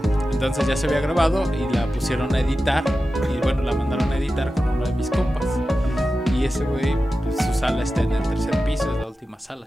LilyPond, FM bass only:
\new Staff \with { instrumentName = "FM bass" } { \clef bass \time 4/4 \key cis \minor \tempo 4 = 106 gis,,8 gis,,8 gis,,8 gis,,8 gis,,8 gis,,8 gis,,8 gis,,8 | cis,8 cis,8 cis,8 cis,8 cis,8 cis,8 cis,8 cis,8 | b,,8 b,,8 b,,8 b,,8 b,,8 b,,8 b,,8 b,,8 | a,,8 a,,8 a,,8 a,,8 a,,8 a,,8 a,,8 a,,8 | }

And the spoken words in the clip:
Entonces ya se había grabado y la pusieron a editar y bueno, la mandaron a editar con uno de mis compas. Y ese güey, pues, su sala está en el tercer piso, es la última sala,